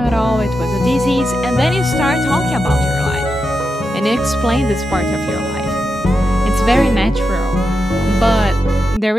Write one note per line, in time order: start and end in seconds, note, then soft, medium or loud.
0.00 0.13 G#3 medium
0.00 0.13 C#4 medium
0.00 1.92 D#4 medium
0.05 1.88 B1 medium
0.05 1.54 B2 medium
0.05 2.75 B4 medium
0.05 1.21 B4 loud
0.24 0.42 B4 medium
0.42 2.74 B3 medium
0.61 0.79 G#4 medium
0.80 2.29 F#3 medium
1.17 1.70 B4 medium
1.17 1.59 D#5 loud
1.55 2.67 B2 medium
1.55 2.68 F#5 loud
1.92 2.63 B1 loud
1.92 3.08 D#4 medium
1.92 2.10 C#5 medium
2.29 2.75 F#3 medium
2.29 2.47 B4 medium
2.66 3.38 C#2 medium
2.66 3.04 C#3 medium
2.66 2.84 B4 medium
2.66 3.28 F#5 loud
3.05 4.53 C#3 medium
3.05 6.04 G#4 medium
3.22 3.40 C#5 medium
3.22 3.47 E5 loud
3.43 5.65 C#4 medium
3.43 3.84 D#5 loud
3.60 3.78 B4 medium
3.80 5.27 G#3 medium
3.80 4.00 C#5 medium
4.01 4.21 C#5 medium
4.17 4.69 C#2 medium
4.17 4.69 C#5 medium
4.17 4.58 D#5 medium
4.54 6.11 C#3 medium
4.54 5.70 G#4 loud
4.91 5.68 D#2 medium
4.91 6.11 D#4 medium
4.91 5.09 D#5 medium
5.28 6.03 G#3 medium
5.28 5.81 C#5 medium
5.66 6.01 E1 medium
5.66 6.41 C#4 medium
5.66 6.05 D#5 loud
6.04 7.87 F#1 medium
6.04 7.51 F#3 medium
6.04 8.97 A4 medium
6.04 6.80 C#5 loud
6.22 6.40 B4 medium
6.41 6.77 C#4 medium
6.59 6.77 A4 medium
6.78 8.28 C#4 medium
6.78 7.02 B4 loud
7.15 7.68 B4 medium
7.15 7.52 C#5 medium
7.53 8.97 F#3 medium
7.53 8.63 A4 loud
7.90 8.97 F#1 loud
7.90 8.97 E4 medium
7.90 8.08 C#5 medium
8.28 8.65 C#4 medium
8.28 8.45 B4 medium
8.65 8.97 C#4 medium
8.65 8.97 A4 medium
8.65 8.83 B4 medium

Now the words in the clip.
at all. It was a disease. And then you start talking about your life and you explain this part of your life. It's very Mhm. natural. But there